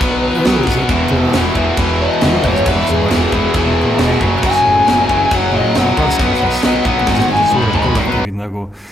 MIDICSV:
0, 0, Header, 1, 5, 480
1, 0, Start_track
1, 0, Tempo, 441501
1, 978, Time_signature, 4, 2, 24, 8
1, 8970, End_track
2, 0, Start_track
2, 0, Title_t, "Lead electric guitar"
2, 0, Program_c, 0, 29
2, 0, Note_on_c, 0, 71, 106
2, 717, Note_off_c, 0, 71, 0
2, 2194, Note_on_c, 0, 75, 117
2, 2654, Note_off_c, 0, 75, 0
2, 2670, Note_on_c, 0, 73, 116
2, 2899, Note_off_c, 0, 73, 0
2, 2919, Note_on_c, 0, 71, 89
2, 3143, Note_off_c, 0, 71, 0
2, 3154, Note_on_c, 0, 68, 104
2, 4545, Note_off_c, 0, 68, 0
2, 4850, Note_on_c, 0, 80, 107
2, 5767, Note_off_c, 0, 80, 0
2, 5813, Note_on_c, 0, 78, 95
2, 6030, Note_off_c, 0, 78, 0
2, 6052, Note_on_c, 0, 75, 102
2, 6269, Note_off_c, 0, 75, 0
2, 6291, Note_on_c, 0, 78, 105
2, 6506, Note_off_c, 0, 78, 0
2, 6519, Note_on_c, 0, 78, 112
2, 6975, Note_off_c, 0, 78, 0
2, 7225, Note_on_c, 0, 75, 110
2, 7454, Note_off_c, 0, 75, 0
2, 7459, Note_on_c, 0, 78, 106
2, 7924, Note_off_c, 0, 78, 0
2, 7962, Note_on_c, 0, 80, 96
2, 8183, Note_off_c, 0, 80, 0
2, 8210, Note_on_c, 0, 83, 98
2, 8419, Note_off_c, 0, 83, 0
2, 8432, Note_on_c, 0, 83, 108
2, 8658, Note_off_c, 0, 83, 0
2, 8970, End_track
3, 0, Start_track
3, 0, Title_t, "Distorted electric guitar"
3, 0, Program_c, 1, 30
3, 1, Note_on_c, 1, 47, 100
3, 5, Note_on_c, 1, 54, 103
3, 11, Note_on_c, 1, 59, 118
3, 479, Note_off_c, 1, 47, 0
3, 489, Note_off_c, 1, 54, 0
3, 492, Note_on_c, 1, 47, 80
3, 499, Note_off_c, 1, 59, 0
3, 502, Note_on_c, 1, 54, 104
3, 503, Note_on_c, 1, 59, 98
3, 726, Note_off_c, 1, 47, 0
3, 731, Note_off_c, 1, 54, 0
3, 739, Note_on_c, 1, 47, 90
3, 744, Note_on_c, 1, 54, 93
3, 745, Note_off_c, 1, 59, 0
3, 749, Note_on_c, 1, 59, 102
3, 965, Note_off_c, 1, 47, 0
3, 967, Note_off_c, 1, 54, 0
3, 974, Note_on_c, 1, 40, 97
3, 981, Note_on_c, 1, 47, 107
3, 983, Note_on_c, 1, 52, 110
3, 1452, Note_off_c, 1, 40, 0
3, 1452, Note_off_c, 1, 47, 0
3, 1457, Note_on_c, 1, 40, 89
3, 1465, Note_on_c, 1, 47, 89
3, 1466, Note_off_c, 1, 52, 0
3, 1471, Note_on_c, 1, 52, 101
3, 1672, Note_off_c, 1, 40, 0
3, 1685, Note_on_c, 1, 40, 92
3, 1687, Note_off_c, 1, 47, 0
3, 1690, Note_off_c, 1, 52, 0
3, 1700, Note_on_c, 1, 47, 87
3, 1703, Note_on_c, 1, 52, 102
3, 1918, Note_off_c, 1, 40, 0
3, 1931, Note_on_c, 1, 40, 109
3, 1932, Note_off_c, 1, 47, 0
3, 1939, Note_off_c, 1, 52, 0
3, 1945, Note_on_c, 1, 47, 108
3, 1952, Note_on_c, 1, 52, 113
3, 2404, Note_off_c, 1, 40, 0
3, 2412, Note_off_c, 1, 47, 0
3, 2416, Note_off_c, 1, 52, 0
3, 2417, Note_on_c, 1, 40, 84
3, 2425, Note_on_c, 1, 47, 93
3, 2429, Note_on_c, 1, 52, 99
3, 2640, Note_off_c, 1, 40, 0
3, 2646, Note_off_c, 1, 47, 0
3, 2653, Note_on_c, 1, 40, 84
3, 2655, Note_off_c, 1, 52, 0
3, 2659, Note_on_c, 1, 47, 92
3, 2668, Note_on_c, 1, 52, 100
3, 2886, Note_off_c, 1, 40, 0
3, 2888, Note_off_c, 1, 47, 0
3, 2898, Note_off_c, 1, 52, 0
3, 2899, Note_on_c, 1, 40, 92
3, 2902, Note_on_c, 1, 47, 99
3, 2911, Note_on_c, 1, 52, 107
3, 3356, Note_off_c, 1, 40, 0
3, 3369, Note_on_c, 1, 40, 81
3, 3371, Note_off_c, 1, 47, 0
3, 3373, Note_off_c, 1, 52, 0
3, 3384, Note_on_c, 1, 47, 84
3, 3387, Note_on_c, 1, 52, 102
3, 3611, Note_off_c, 1, 40, 0
3, 3615, Note_off_c, 1, 47, 0
3, 3620, Note_off_c, 1, 52, 0
3, 3624, Note_on_c, 1, 40, 87
3, 3628, Note_on_c, 1, 47, 97
3, 3633, Note_on_c, 1, 52, 101
3, 3842, Note_off_c, 1, 40, 0
3, 3850, Note_off_c, 1, 47, 0
3, 3854, Note_off_c, 1, 52, 0
3, 3855, Note_on_c, 1, 40, 105
3, 3863, Note_on_c, 1, 47, 121
3, 3867, Note_on_c, 1, 52, 116
3, 4318, Note_off_c, 1, 40, 0
3, 4327, Note_off_c, 1, 47, 0
3, 4331, Note_on_c, 1, 40, 81
3, 4332, Note_off_c, 1, 52, 0
3, 4340, Note_on_c, 1, 47, 90
3, 4345, Note_on_c, 1, 52, 97
3, 4554, Note_off_c, 1, 59, 0
3, 4562, Note_off_c, 1, 40, 0
3, 4566, Note_off_c, 1, 47, 0
3, 4569, Note_off_c, 1, 52, 0
3, 4577, Note_on_c, 1, 42, 98
3, 4584, Note_on_c, 1, 49, 114
3, 4588, Note_on_c, 1, 54, 107
3, 4796, Note_off_c, 1, 42, 0
3, 4802, Note_off_c, 1, 49, 0
3, 4809, Note_on_c, 1, 42, 99
3, 4815, Note_on_c, 1, 49, 106
3, 4816, Note_off_c, 1, 54, 0
3, 4829, Note_on_c, 1, 54, 118
3, 5284, Note_off_c, 1, 42, 0
3, 5290, Note_off_c, 1, 49, 0
3, 5297, Note_on_c, 1, 42, 84
3, 5299, Note_off_c, 1, 54, 0
3, 5303, Note_on_c, 1, 49, 89
3, 5312, Note_on_c, 1, 54, 100
3, 5513, Note_off_c, 1, 42, 0
3, 5520, Note_off_c, 1, 49, 0
3, 5526, Note_off_c, 1, 54, 0
3, 5526, Note_on_c, 1, 42, 86
3, 5533, Note_on_c, 1, 49, 91
3, 5540, Note_on_c, 1, 54, 98
3, 5758, Note_off_c, 1, 42, 0
3, 5762, Note_off_c, 1, 49, 0
3, 5772, Note_on_c, 1, 42, 107
3, 5773, Note_off_c, 1, 54, 0
3, 5775, Note_on_c, 1, 49, 106
3, 5786, Note_on_c, 1, 54, 125
3, 6249, Note_off_c, 1, 42, 0
3, 6254, Note_off_c, 1, 49, 0
3, 6256, Note_off_c, 1, 54, 0
3, 6262, Note_on_c, 1, 42, 86
3, 6267, Note_on_c, 1, 49, 104
3, 6269, Note_on_c, 1, 54, 100
3, 6479, Note_off_c, 1, 42, 0
3, 6482, Note_off_c, 1, 49, 0
3, 6487, Note_off_c, 1, 54, 0
3, 6492, Note_on_c, 1, 42, 92
3, 6495, Note_on_c, 1, 49, 95
3, 6500, Note_on_c, 1, 54, 98
3, 6717, Note_off_c, 1, 49, 0
3, 6717, Note_off_c, 1, 54, 0
3, 6721, Note_off_c, 1, 42, 0
3, 6721, Note_on_c, 1, 47, 99
3, 6730, Note_on_c, 1, 54, 110
3, 6736, Note_on_c, 1, 59, 111
3, 7195, Note_off_c, 1, 47, 0
3, 7200, Note_off_c, 1, 54, 0
3, 7204, Note_off_c, 1, 59, 0
3, 7208, Note_on_c, 1, 47, 83
3, 7213, Note_on_c, 1, 54, 87
3, 7217, Note_on_c, 1, 59, 95
3, 7433, Note_off_c, 1, 47, 0
3, 7442, Note_off_c, 1, 54, 0
3, 7446, Note_off_c, 1, 59, 0
3, 7446, Note_on_c, 1, 47, 90
3, 7455, Note_on_c, 1, 54, 94
3, 7459, Note_on_c, 1, 59, 98
3, 7677, Note_off_c, 1, 47, 0
3, 7682, Note_off_c, 1, 54, 0
3, 7683, Note_on_c, 1, 44, 113
3, 7684, Note_off_c, 1, 59, 0
3, 7690, Note_on_c, 1, 51, 100
3, 7696, Note_on_c, 1, 56, 116
3, 8148, Note_off_c, 1, 44, 0
3, 8159, Note_off_c, 1, 51, 0
3, 8161, Note_off_c, 1, 56, 0
3, 8161, Note_on_c, 1, 44, 90
3, 8172, Note_on_c, 1, 51, 98
3, 8174, Note_on_c, 1, 56, 93
3, 8401, Note_off_c, 1, 44, 0
3, 8408, Note_off_c, 1, 51, 0
3, 8414, Note_on_c, 1, 44, 91
3, 8415, Note_off_c, 1, 56, 0
3, 8421, Note_on_c, 1, 51, 101
3, 8428, Note_on_c, 1, 56, 105
3, 8641, Note_off_c, 1, 44, 0
3, 8645, Note_off_c, 1, 51, 0
3, 8648, Note_off_c, 1, 56, 0
3, 8657, Note_on_c, 1, 44, 98
3, 8665, Note_on_c, 1, 51, 113
3, 8767, Note_off_c, 1, 51, 0
3, 8770, Note_off_c, 1, 44, 0
3, 8771, Note_on_c, 1, 47, 98
3, 8775, Note_on_c, 1, 54, 93
3, 8779, Note_on_c, 1, 59, 99
3, 8970, Note_off_c, 1, 47, 0
3, 8970, Note_off_c, 1, 54, 0
3, 8970, Note_off_c, 1, 59, 0
3, 8970, End_track
4, 0, Start_track
4, 0, Title_t, "Picked electric bass"
4, 0, Program_c, 2, 34
4, 5, Note_on_c, 2, 35, 96
4, 317, Note_off_c, 2, 35, 0
4, 498, Note_on_c, 2, 35, 91
4, 652, Note_off_c, 2, 35, 0
4, 728, Note_on_c, 2, 35, 88
4, 886, Note_off_c, 2, 35, 0
4, 967, Note_on_c, 2, 28, 94
4, 1125, Note_off_c, 2, 28, 0
4, 1208, Note_on_c, 2, 28, 88
4, 1366, Note_off_c, 2, 28, 0
4, 1446, Note_on_c, 2, 28, 95
4, 1605, Note_off_c, 2, 28, 0
4, 1686, Note_on_c, 2, 28, 96
4, 1845, Note_off_c, 2, 28, 0
4, 1930, Note_on_c, 2, 28, 97
4, 2242, Note_off_c, 2, 28, 0
4, 2417, Note_on_c, 2, 28, 93
4, 2572, Note_off_c, 2, 28, 0
4, 2653, Note_on_c, 2, 28, 89
4, 2810, Note_off_c, 2, 28, 0
4, 2895, Note_on_c, 2, 28, 95
4, 3051, Note_off_c, 2, 28, 0
4, 3136, Note_on_c, 2, 28, 93
4, 3292, Note_off_c, 2, 28, 0
4, 3372, Note_on_c, 2, 28, 101
4, 3529, Note_off_c, 2, 28, 0
4, 3613, Note_on_c, 2, 28, 101
4, 3770, Note_off_c, 2, 28, 0
4, 3850, Note_on_c, 2, 28, 92
4, 4162, Note_off_c, 2, 28, 0
4, 4336, Note_on_c, 2, 28, 98
4, 4492, Note_off_c, 2, 28, 0
4, 4574, Note_on_c, 2, 30, 88
4, 4730, Note_off_c, 2, 30, 0
4, 4821, Note_on_c, 2, 30, 94
4, 4975, Note_off_c, 2, 30, 0
4, 5063, Note_on_c, 2, 30, 91
4, 5216, Note_off_c, 2, 30, 0
4, 5308, Note_on_c, 2, 30, 93
4, 5459, Note_off_c, 2, 30, 0
4, 5538, Note_on_c, 2, 30, 97
4, 5693, Note_off_c, 2, 30, 0
4, 5777, Note_on_c, 2, 30, 101
4, 6086, Note_off_c, 2, 30, 0
4, 6258, Note_on_c, 2, 30, 95
4, 6413, Note_off_c, 2, 30, 0
4, 6494, Note_on_c, 2, 37, 90
4, 6650, Note_off_c, 2, 37, 0
4, 6730, Note_on_c, 2, 35, 101
4, 6887, Note_off_c, 2, 35, 0
4, 6987, Note_on_c, 2, 35, 97
4, 7138, Note_off_c, 2, 35, 0
4, 7221, Note_on_c, 2, 35, 97
4, 7374, Note_off_c, 2, 35, 0
4, 7447, Note_on_c, 2, 35, 89
4, 7682, Note_on_c, 2, 32, 99
4, 7699, Note_off_c, 2, 35, 0
4, 7995, Note_off_c, 2, 32, 0
4, 8168, Note_on_c, 2, 32, 98
4, 8325, Note_off_c, 2, 32, 0
4, 8414, Note_on_c, 2, 32, 88
4, 8569, Note_off_c, 2, 32, 0
4, 8645, Note_on_c, 2, 32, 94
4, 8762, Note_off_c, 2, 32, 0
4, 8779, Note_on_c, 2, 35, 95
4, 8970, Note_off_c, 2, 35, 0
4, 8970, End_track
5, 0, Start_track
5, 0, Title_t, "Drums"
5, 9, Note_on_c, 9, 36, 116
5, 9, Note_on_c, 9, 49, 66
5, 118, Note_off_c, 9, 36, 0
5, 118, Note_off_c, 9, 49, 0
5, 486, Note_on_c, 9, 49, 63
5, 495, Note_on_c, 9, 38, 112
5, 595, Note_off_c, 9, 49, 0
5, 604, Note_off_c, 9, 38, 0
5, 729, Note_on_c, 9, 36, 91
5, 838, Note_off_c, 9, 36, 0
5, 965, Note_on_c, 9, 49, 66
5, 968, Note_on_c, 9, 36, 115
5, 1073, Note_off_c, 9, 49, 0
5, 1077, Note_off_c, 9, 36, 0
5, 1447, Note_on_c, 9, 49, 65
5, 1456, Note_on_c, 9, 38, 113
5, 1556, Note_off_c, 9, 49, 0
5, 1565, Note_off_c, 9, 38, 0
5, 1688, Note_on_c, 9, 36, 84
5, 1797, Note_off_c, 9, 36, 0
5, 1923, Note_on_c, 9, 49, 71
5, 1929, Note_on_c, 9, 36, 122
5, 2032, Note_off_c, 9, 49, 0
5, 2038, Note_off_c, 9, 36, 0
5, 2404, Note_on_c, 9, 49, 70
5, 2412, Note_on_c, 9, 38, 113
5, 2513, Note_off_c, 9, 49, 0
5, 2521, Note_off_c, 9, 38, 0
5, 2650, Note_on_c, 9, 36, 91
5, 2758, Note_off_c, 9, 36, 0
5, 2891, Note_on_c, 9, 49, 73
5, 2893, Note_on_c, 9, 36, 119
5, 3000, Note_off_c, 9, 49, 0
5, 3001, Note_off_c, 9, 36, 0
5, 3375, Note_on_c, 9, 49, 72
5, 3384, Note_on_c, 9, 38, 112
5, 3484, Note_off_c, 9, 49, 0
5, 3493, Note_off_c, 9, 38, 0
5, 3614, Note_on_c, 9, 36, 93
5, 3722, Note_off_c, 9, 36, 0
5, 3845, Note_on_c, 9, 49, 70
5, 3853, Note_on_c, 9, 36, 117
5, 3954, Note_off_c, 9, 49, 0
5, 3962, Note_off_c, 9, 36, 0
5, 4332, Note_on_c, 9, 49, 68
5, 4340, Note_on_c, 9, 38, 118
5, 4440, Note_off_c, 9, 49, 0
5, 4449, Note_off_c, 9, 38, 0
5, 4576, Note_on_c, 9, 36, 91
5, 4685, Note_off_c, 9, 36, 0
5, 4815, Note_on_c, 9, 49, 65
5, 4818, Note_on_c, 9, 36, 114
5, 4924, Note_off_c, 9, 49, 0
5, 4926, Note_off_c, 9, 36, 0
5, 5298, Note_on_c, 9, 49, 61
5, 5306, Note_on_c, 9, 38, 109
5, 5406, Note_off_c, 9, 49, 0
5, 5415, Note_off_c, 9, 38, 0
5, 5538, Note_on_c, 9, 36, 92
5, 5647, Note_off_c, 9, 36, 0
5, 5777, Note_on_c, 9, 36, 111
5, 5777, Note_on_c, 9, 49, 65
5, 5885, Note_off_c, 9, 49, 0
5, 5886, Note_off_c, 9, 36, 0
5, 6249, Note_on_c, 9, 49, 65
5, 6257, Note_on_c, 9, 38, 110
5, 6358, Note_off_c, 9, 49, 0
5, 6366, Note_off_c, 9, 38, 0
5, 6494, Note_on_c, 9, 36, 92
5, 6603, Note_off_c, 9, 36, 0
5, 6734, Note_on_c, 9, 36, 117
5, 6734, Note_on_c, 9, 49, 73
5, 6843, Note_off_c, 9, 36, 0
5, 6843, Note_off_c, 9, 49, 0
5, 7202, Note_on_c, 9, 49, 68
5, 7210, Note_on_c, 9, 38, 116
5, 7310, Note_off_c, 9, 49, 0
5, 7319, Note_off_c, 9, 38, 0
5, 7449, Note_on_c, 9, 36, 92
5, 7557, Note_off_c, 9, 36, 0
5, 7687, Note_on_c, 9, 36, 116
5, 7693, Note_on_c, 9, 38, 72
5, 7796, Note_off_c, 9, 36, 0
5, 7802, Note_off_c, 9, 38, 0
5, 7815, Note_on_c, 9, 38, 65
5, 7921, Note_on_c, 9, 48, 87
5, 7924, Note_off_c, 9, 38, 0
5, 8030, Note_off_c, 9, 48, 0
5, 8046, Note_on_c, 9, 48, 77
5, 8155, Note_off_c, 9, 48, 0
5, 8169, Note_on_c, 9, 47, 99
5, 8278, Note_off_c, 9, 47, 0
5, 8289, Note_on_c, 9, 45, 82
5, 8397, Note_off_c, 9, 45, 0
5, 8409, Note_on_c, 9, 43, 109
5, 8518, Note_off_c, 9, 43, 0
5, 8527, Note_on_c, 9, 43, 88
5, 8636, Note_off_c, 9, 43, 0
5, 8648, Note_on_c, 9, 36, 108
5, 8652, Note_on_c, 9, 49, 60
5, 8756, Note_off_c, 9, 36, 0
5, 8760, Note_off_c, 9, 49, 0
5, 8970, End_track
0, 0, End_of_file